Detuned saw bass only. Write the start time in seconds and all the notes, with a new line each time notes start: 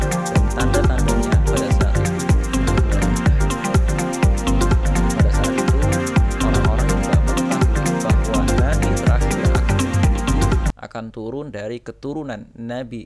0.36 G1
0.60 G1
0.74 G1
1.08 G1
1.46 G1
2.29 G1
2.53 G1
2.67 G1
3.02 G1
3.40 G1
4.23 G1
4.47 G1
4.61 G1
4.95 G1
5.34 G1
6.16 G1
6.40 G1
6.55 G1
6.89 G1
7.27 G1
8.10 G1
8.34 G1
8.48 G1
8.82 G1
9.21 G1
10.03 G1
10.27 G1
10.42 G1